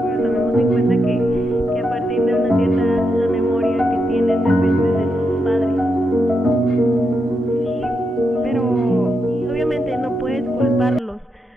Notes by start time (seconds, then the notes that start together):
Already playing: B2 A#3 F#4 A#4 D#5 F#5
0.02 F#4
0.19 A#3 A#4
0.35 D#5
0.54 B2 A#4
0.70 F#4
0.86 F#3 A#4
1.03 D#5
1.19 A#4
1.35 F#4
1.51 A#4
1.68 D#5
1.83 F#5
2.02 F#4
2.16 A#3 A#4
2.32 D#5
2.50 F#2 E5
2.65 F#4
2.80 A#3 A#4
2.97 E5
3.13 A#4
3.28 F#4
3.48 A#4
3.62 E5
3.79 F#5
3.95 F#4
4.11 A#3 A#4
4.29 E5
4.45 F#2 A#4 A#5
4.50 F#6
4.61 F#4
4.77 C#3 A#4
4.94 E5
5.11 A#4
5.28 F#4
5.45 A#4
5.62 E5
5.78 F#5
5.96 F#4
6.12 A#3 A#4
6.29 E5
6.45 B2 D#5
6.63 F#4
6.78 A#3 A#4
6.96 D#5
7.12 A#4
7.30 F#4
7.48 A#4
7.66 D#5
7.82 F#5
7.98 F#4
8.17 A#3 A#4
8.35 D#5
8.52 B2 A#4
8.70 F#4
8.89 F#3 A#4
9.05 D#5
9.23 A#4
9.41 F#4
9.58 A#4
9.76 D#5
9.91 F#5
10.09 F#4
10.28 A#3 A#4
10.46 D#5
10.60 B2 C#5
10.77 F#4
10.95 D#5